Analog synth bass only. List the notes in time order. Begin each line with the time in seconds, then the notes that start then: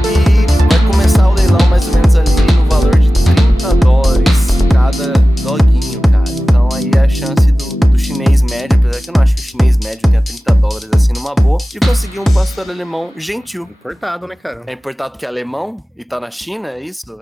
0.15 D2
0.48 D2
0.60 D2
0.93 D2
1.04 D2
1.37 G1
1.48 G2
1.71 G1
1.93 G1
2.26 G1
2.37 G1
2.71 G1
2.82 G1
3.15 F1
3.26 F2
3.48 F1
3.71 F1
4.04 F1
4.15 F1
4.48 F1
4.60 F1